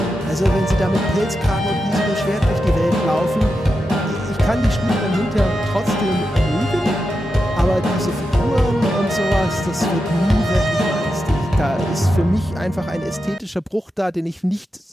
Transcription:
Already playing: A#1 A#2 F3 A#3 D4 F4 A#4 D5 F5 G5 C6 D6
0.09 F3 A#3 D4 A#4
0.21 D2 A#3, open hi-hat, ride
0.44 D#2 D#3 G3 A#3 D#4 G4 A#4 D5 A#5, kick, hi-hat pedal, ride
0.49 G4
0.70 D#2 G3, kick, ride
0.82 A#3 D#4 G4
0.94 D#2 D#4 G4 A#4 D#5, snare, ride
1.19 D#2 D#3 G3 A#3 D#4 G4 F5, ride
1.43 D#2 G3 G4 A#4 D#5 G5, kick, ride
1.67 D#2 D#3 G3 A#3 D#4 G4, ride
1.92 D#2 G3 G4 A#4 D#5, snare, ride
2.05 A#3 D#4 G4
2.18 D2 A#3 D5, open hi-hat, ride
2.41 D#2 D#3 G3 A#3 D#4 G4 A#4 C5 D#5, kick, hi-hat pedal, ride
2.67 D#2 G3, kick, ride
2.79 A#3 D#4 G4
2.91 D#2 D#4 G4 A#4 D#5 D6, snare, ride
3.15 D#2 D#3 G3 A#3 D#4 G4, ride
3.40 D#2 G3 G4 A#4 D#5 D#6, kick, ride
3.64 D#2 D#3 G3 A#3 D#4 G4 G6, kick, ride
3.89 D#2 G3 G4 A#4 D#5 F6, snare, ride
4.01 A#3 D#4 G4
4.15 G1 A#3, ride
4.38 G#1 G#2 G#3 C4 D#4 G#4 C5 D#5 C6 D#6, kick, ride
4.48 D5
4.54 D#5
4.64 G#1 G#3, kick, ride
4.75 G#3 C4 D#4 G#4
4.87 G#1 D#4 G#4 C5 D#5 G5, snare, ride
5.12 G#1 G#2 D#3 G#3 C4 D#4 G#4 F5, ride
5.37 G#1 G#3 G#4 C5 D#5, kick, ride
5.61 G#1 G#2 D#3 G#3 C4 D#4 G#4, ride
5.86 G#1 G#3 G#4 C5 D#5 G5, snare, ride
5.98 G#3 C4 D#4 G#4
6.11 G1 C4, open hi-hat, ride
6.35 G#1 G#2 G#3 C4 D#4 G#4 C5 D#5 F5, kick, hi-hat pedal, ride
6.60 G#1 G#3, ride
6.72 G#3 C4 D#4 G#4
6.85 G#1 D#4 G#4 C5 D#5, snare, ride
7.09 G#1 G#2 D#3 G#3 C4 D#4 G#4 D#5, ride
7.34 G#1 G#3 G#4 C5 D#5 C6, kick, ride
7.58 G#1 G#2 D#3 G#3 C4 D#4 G#4, kick, ride
7.83 G#1 G#3 G#4 C5 D#5, snare, ride
7.96 G#3 C4 D#4 G#4
8.08 D2 A#3, open hi-hat, ride
8.21 C4
8.33 D#2 D#3 F3 A#3 D#4 F4 G4 A#4 D#5 F5 A#5 D#6, kick, hi-hat pedal, ride
8.58 D#2 G3, kick, ride
8.69 A#3 D#4 G4
8.82 D#2 F4 G4 D5 D#5, snare, ride
9.06 D#2 D#3 F3 A#3 D#4 G4 D#5, ride
9.31 D#2 G3 F4 G4 D#5 A#5, kick, ride
9.56 D#2 D#3 F3 A#3 D#4 G4, ride
9.79 D#2 G3 F4 G4 D#5, snare, ride
9.92 A#3 D#4 G4
10.05 D2 A#3 D#5, open hi-hat, ride
10.29 D#2 D#3 F3 A#3 D#4 F4 G4 D#5 F6, kick, hi-hat pedal, ride
10.54 D#2 G3, kick, ride
10.65 A#3 D#4 G4
10.78 D#2 F4 G4 D#5 C6, snare, ride
11.03 D#2 D#3 F3 A#3 D#4 G4 A#5, ride
11.27 D#2 G3 F4 G4 D#5 A#5, kick, ride
11.52 D#2 D#3 F3 G#3 A#3 D#4 G4 G5, kick, ride
11.65 A#3
11.76 D#2 G3 F4 G4 D#5, snare
11.88 A#3 D#4 G4
12.01 D2 G#3, mid tom
12.14 A#3, floor tom
12.24 D#2 D#3 G3 A#3 D#4
12.30 G4
12.52 D#2 A#3
12.76 D#2 G3 D5
13.01 D2 A#3
13.13 D#5
13.25 G3 A#3 D#4 G4

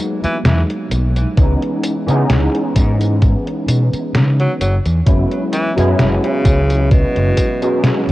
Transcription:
Already playing: F#3 G#3 A#3 B3 D#4
0.24 E3, muted fingered electric bass stroke, closed hi-hat, tambourine
0.45 E2 E3, snare, closed hi-hat, tambourine
0.70 closed hi-hat
0.91 B1, closed hi-hat, tambourine
1.16 closed hi-hat, tambourine
1.37 C#2 E3 G#3 B3 C#4 D#4, kick, closed hi-hat, tambourine
1.62 closed hi-hat
1.83 closed hi-hat, tambourine
2.07 C#3 E3 G#3 B3 C#4 D#4, closed hi-hat, tambourine
2.30 C#2, snare, closed hi-hat, tambourine
2.55 closed hi-hat
2.76 G#2, kick, closed hi-hat, tambourine
3.01 closed hi-hat, tambourine
3.22 kick, closed hi-hat, tambourine
3.47 closed hi-hat
3.68 B2, closed hi-hat, tambourine
3.93 muted fingered electric bass stroke, closed hi-hat, tambourine
4.15 C#3, snare, closed hi-hat, tambourine
4.40 F#3, closed hi-hat
4.60 F#1 F#3, closed hi-hat, tambourine
4.86 E2, closed hi-hat, tambourine
5.06 F#1 F#3 G#3 B3 C#4 E4, kick, closed hi-hat, tambourine
5.32 closed hi-hat
5.53 E3, closed hi-hat, tambourine
5.76 F#2 F#3 G#3 B3 C#4 E4, snare, closed hi-hat, tambourine
5.99 F#1, snare, closed hi-hat, tambourine
6.24 C#3, closed hi-hat
6.45 C#2, kick, closed hi-hat, tambourine
6.70 closed hi-hat, tambourine
6.91 B2, kick, closed hi-hat, tambourine
7.16 F#1, closed hi-hat
7.37 kick, closed hi-hat, tambourine
7.62 F#3 G#3 B3 C#4 F#4, closed hi-hat, tambourine
7.84 snare, closed hi-hat, tambourine

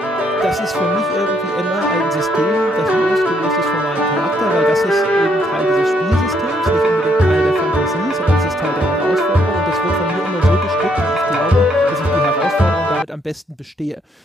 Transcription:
0.01 A2 D3 B3 E4 G4 E5
0.18 A2 D3 B3 D4 G4 D5
0.36 A2 D3 F#4 A4
0.41 B3 G4 F#5
0.56 D3 B3 G4 E5
0.73 A2 E3 D4 F#4 D5
0.91 D4 E4 F#4
0.96 E3 D4
1.10 A2 E3 D4 F#4
1.17 C#4 D4
1.26 A2 E3 D4 F#4
1.46 A2 E3 D4 F#4
1.63 E3 D4 F#4
1.78 A2 D3 D4 E4
1.83 D4 E4
2.00 D3 D4 E4
2.14 A2 D3 E4 F#4
2.19 D4 E4
2.34 A2 D3 A3 D4 E4 A4
2.53 A2 D3 D4 E4
2.67 A3 B3 E4
2.72 D3 D4 A4
2.88 A2 D3 D4 E4 F#4
3.08 D3 D4 E4
3.24 A2 D3 D4 E4
3.39 D4 E4 F#4
3.43 A2 D3 D4
3.62 A2 D3 D4 E4
3.66 E4
3.77 D3 D4 E4
3.92 A2 G3 D4 F#4
3.97 B3 D4
4.15 G3 B3 D4 E4
4.32 A2 G3 B3 D4 E4
4.47 A3 B3 D4 F#4 A4
4.51 A2 G3
4.69 A2 G3 B3 D4
4.82 D4 F#4
4.87 G3 B3 G4
5.00 A2 A3
5.04 G3 B3 D4 G4
5.23 G3 B3 D4 F#4
5.40 A2 G3 B3 D4 E4
5.52 G4
5.59 A2 G3 B3 D4 F#4
5.76 A2 G3 B3 D4
5.94 G3 B3 D4
6.11 A2 E3 A3 D4, bodhran
6.22 bodhran
6.31 E3 A3 D4 E4, bodhran
6.46 A2 E3 E4 F#4, bodhran
6.50 A3 D4 E4
6.66 A2 E3 A3 D4 A4, bodhran
6.84 A2 E3 A3 D4, bodhran
6.99 A3 B3 D4, bodhran
7.03 E3 A3 A4
7.20 A2 E3 A3 D4 F#4, bodhran
7.29 bodhran
7.38 E3 A3 D4, bodhran
7.56 A2 E3 A3 D4 E4, bodhran
7.73 A2 E3 A3 D4, bodhran
7.93 A2 E3 A3 D4
8.10 E3 A3 D4, bodhran
8.23 D4 E4
8.27 A2 G3 B3 D4, bodhran
8.38 bodhran
8.47 G3 B3 D4, bodhran
8.60 A2 D4 F#4
8.64 G3 B3 D4 E4, bodhran
8.76 F#4
8.80 A2 G3 B3 D4, bodhran
9.00 A2 G3 B3 D4 F#4
9.14 D4 A4
9.18 G3 B3 E4, bodhran
9.34 A2 F#3 D4 E4, bodhran
9.54 F#3 D4 E4, bodhran
9.71 A2 F#3 D4 E4, bodhran
9.88 A2 F#3 D4 E4, bodhran
10.08 A2 F#3 D4 E4, bodhran
10.25 F#3 D4 E4, bodhran
10.40 A2 D3 A3 D4 E4, bodhran
10.44 E4 D5
10.51 D3 A3 E4
10.62 D5, bodhran
10.69 D3 A3 E4
10.78 A2 D3 A3 E4 F#4, bodhran
10.83 F#5
10.95 A2 D3 A3 E4 A4, bodhran
11.01 E4 E5
11.07 D3 A3
11.16 bodhran
11.23 D3 A3 E4
11.32 A2 D3 A3 E4, bodhran
11.38 D5
11.49 G2 D3 B3 D4, bodhran
11.53 B4
11.58 D3 B3 D4
11.70 C#4 C#5, bodhran
11.77 D3 B3 D4
11.85 G2 D3 B3 E4, bodhran
11.89 D4 D5
12.01 G2 D3 E4, bodhran
12.05 B3 D4 D5
12.12 D3 B3 D4
12.24 bodhran
12.31 D3 B3 D4
12.38 G2 D3 A4 G5, bodhran
12.42 B3 D4 G4
12.52 D5
12.58 A2 D3 A3 E4 E5, bodhran
12.67 D3 A3 E4
12.85 D3 A3 E4
12.94 A2 D3 A3 E4 G4 G5, bodhran

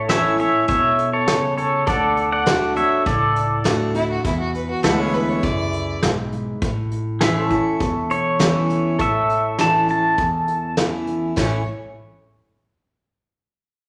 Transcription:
Already playing: A1 A2 A4 C#5 E5
0.09 E3 A3 C#4 E4 C#5 E5, snare, closed hi-hat
0.38 C#4 E4 C#5 E5, closed hi-hat
0.68 E1 B2 C#5 E5, kick, closed hi-hat
0.98 closed hi-hat
1.13 A4 C#5
1.28 C#3, snare, closed hi-hat
1.58 A4 C#5, closed hi-hat
1.87 D2 D3 A4 D5 F#5, kick, closed hi-hat
2.17 closed hi-hat
2.32 D5 F#5
2.46 D3 A3 D4 F#4, snare, closed hi-hat
2.76 D4 F#4 C#5 E5, closed hi-hat
3.06 C#2 A2 A4 D5, kick, closed hi-hat
3.36 closed hi-hat
3.64 D2 D3 A3 D4 F#4, snare, closed hi-hat
3.95 D4 E4 F#4, closed hi-hat
4.10 F#4
4.24 E2 E4, kick, closed hi-hat
4.40 F#4
4.54 B4, closed hi-hat
4.70 F#4
4.83 D2 D3 G#3 B3 E4 A4 B4 F#5, snare, closed hi-hat
4.99 C#5
5.04 G#4
5.11 B4 E5, closed hi-hat
5.29 C#5
5.43 C#2 F#2 D5, kick, closed hi-hat
5.73 closed hi-hat
6.03 B1 G#2, snare, closed hi-hat
6.32 closed hi-hat
6.62 A1 A2, kick, closed hi-hat
6.91 closed hi-hat
7.21 E3 A3 C#4 E4 G#4 B4 E5, snare, closed hi-hat
7.41 A4
7.47 E4 C#5, kick, closed hi-hat
7.52 C#4
7.80 E1 E2, kick, closed hi-hat
8.10 C#5, closed hi-hat
8.39 E3 A3 C#4 E4, snare, closed hi-hat
8.70 closed hi-hat
8.99 A1 A2 A4 C#5 E5, kick, closed hi-hat
9.29 closed hi-hat
9.58 E3 A3 C#4 E4 A5, snare, closed hi-hat
9.88 C#4 E4 A5, closed hi-hat
10.18 E2, kick, closed hi-hat
10.48 closed hi-hat
10.77 E3 A3 C#4 E4, snare, closed hi-hat
11.07 closed hi-hat
11.36 A1 A2 E3 A3 C#4 E4 C#5, kick, snare, crash

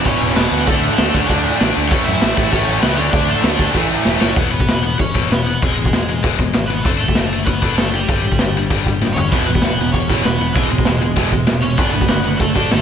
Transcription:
Already playing: E2 B2 E3
0.05 E1 E2 B2 E3 C#4 C#5, kick, crash
0.21 E1, crash
0.36 E1 E2 B2 E3 B3 B4, snare, crash
0.51 D2, crash
0.67 D2 D3 A3 D4 A4, kick, crash
0.83 crash
0.92 A3 A4
0.98 D2, snare, crash
1.14 D2 D3 A3 C#4 D4 C#5, kick, crash
1.27 D2 D3 A3 D4 D5, kick, crash
1.32 D4
1.45 crash
1.59 A1 D3 A3 D4, snare, crash
1.76 D2, crash
1.89 A1 A2 E3 A3 C#4 C#5, kick, crash
2.06 F#2 E4 E5, crash
2.22 A1, snare, crash
2.36 A1 A2 E3 A3, kick, crash
2.52 A1 A2 E3 A3 C#4 C#5, kick, crash
2.67 A1, crash
2.81 C#2 A2 E3 A3 B3 B4, snare, crash
2.96 D2 D3 A3 C#4 D4 C#5, crash
3.12 D2 D4 D5, kick, crash
3.28 A3 A4, crash
3.43 D2 D3 A3 D4, snare, crash
3.57 D2 D3 A3 D4, kick, crash
3.73 A1 A2 E3 A3, kick, crash
3.89 crash
4.05 E1, snare
4.19 F#1 A2 E3 A3 C#4 C#5, snare
4.35 E1 E2 B2 E3 B3 B4, kick, open hi-hat
4.51 E1 E2 B2 B3 B4
4.60 kick
4.67 E1 E2 B2, snare, open hi-hat
4.83 E2 B2
4.98 E1 E2 B2 C#4 C#5, kick, open hi-hat
5.14 E1 E2 B2 E3, kick
5.30 E1 E2 B2 B3 B4, snare, open hi-hat
5.46 E2 B2
5.62 E1 E2 B2 E3 G#3 G#4, kick, open hi-hat
5.77 E1 E2 B2
5.85 kick
5.92 E1 E2 B2, snare, open hi-hat
6.09 E2 B2
6.23 E1 E2 B2 E3, kick, open hi-hat
6.39 E1 E2 B2, kick
6.53 G#1 E2 B2, snare, open hi-hat
6.68 E2 B2 B3 B4
6.83 F#1 D3 A3 A4, kick, open hi-hat
6.88 D4
6.98 F#1 D3 A3 A4
7.02 A3
7.08 kick
7.15 F#1 D3 A3, snare, open hi-hat
7.33 D3 A3
7.45 F#1 D3 A3 B3 B4, kick, open hi-hat
7.62 F#1 D3 A3 D4, kick
7.76 F#1 D3 A3 A4, snare, open hi-hat
7.92 D3 G3 A3 G4
8.08 G1 G2 D3 G3, kick, open hi-hat
8.24 G1 G2 D3
8.32 kick
8.39 G1 G2 D3, snare, open hi-hat
8.57 G2 D3
8.70 G1 G2 D3 G3, kick, open hi-hat
8.86 G1 G2 D3, kick
9.01 G1 G2 D3, snare
9.14 G2 D3 C#4 C#5, floor tom
9.28 E1 B3 B4, kick, crash
9.33 E2 B2 E3
9.46 E1 E2 B2 B3 B4
9.55 kick
9.62 E1 E2 B2, snare, open hi-hat
9.81 E2 B2
9.92 E1 E2 B2 C#4 C#5, kick, open hi-hat
10.10 E1 E2 B2 E3, kick
10.23 E1 E2 B2 B3 B4, snare, open hi-hat
10.41 E2 B2
10.55 E1 E2 B2 E3 G#3 G#4, kick, open hi-hat
10.71 E1 E2 B2
10.78 kick
10.85 E1 E2 B2, snare, open hi-hat
11.01 E2 B2
11.16 E1 E2 B2 E3, kick, open hi-hat
11.31 E1 E2 B2, kick
11.47 E1 E2 B2, snare, open hi-hat
11.62 E2 B2 C#4 C#5
11.77 F#1 D3 A3 B3 D4 B4, kick, open hi-hat
11.93 F#1 D3 A3 B3 B4
12.01 kick
12.08 F#1 D3 A3, snare, open hi-hat
12.24 D3 A3
12.39 F#1 D3 A3 A4, kick, open hi-hat
12.54 F#1 D3 A3 D4 A4, kick
12.71 G#1 D3 A3 A4, snare, open hi-hat

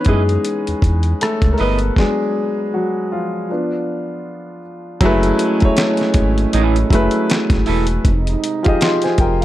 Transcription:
Already playing: E3 B3 C#4 D#4 B4 C#5 D#5
0.05 F#2 E4 G#4 B4, kick, closed hi-hat
0.09 G#3 D#5
0.29 closed hi-hat
0.45 closed hi-hat
0.67 E2, closed hi-hat
0.82 E2, kick, closed hi-hat
1.03 closed hi-hat
1.21 A3 A4, muted clean electric guitar stroke, cross-stick, closed hi-hat
1.42 C#2, kick, cross-stick, closed hi-hat
1.53 A#4
1.58 G1 B3 E4 B4 D#5, open hi-hat
1.79 closed hi-hat
1.96 F#3 G#3 B3 D4 G#4, kick, snare
2.74 F#3 F#4
3.12 F3 F4
3.50 F3 B3 D4
5.00 F#1 F#3 G#3 A3 C#4 E4 G#4, kick, closed hi-hat
5.04 A3 B4
5.23 closed hi-hat
5.39 closed hi-hat
5.60 F#3 A3 E4 G#4, kick, closed hi-hat
5.65 C#5
5.77 snare, closed hi-hat
5.97 snare, closed hi-hat
6.14 G#1, kick, closed hi-hat
6.38 closed hi-hat
6.53 A1 E4 A4 B4, closed hi-hat
6.76 closed hi-hat
6.90 F#1 F#3 A3 E4 G#4, kick, closed hi-hat
6.95 B4
7.11 closed hi-hat
7.30 muted clean electric guitar stroke, snare, closed hi-hat
7.50 G#1, kick, snare, closed hi-hat
7.66 E1 E4 A4 B4, open hi-hat
7.87 closed hi-hat
8.04 F1 C3 G#3 D#4, kick, closed hi-hat
8.27 closed hi-hat
8.44 closed hi-hat
8.63 F3 F4 G4 G#4, kick, closed hi-hat
8.68 D#5
8.81 D#5 C6, snare, closed hi-hat
9.02 C5 G#5, snare, closed hi-hat
9.18 F1 A#4 G5, kick, closed hi-hat
9.41 F5

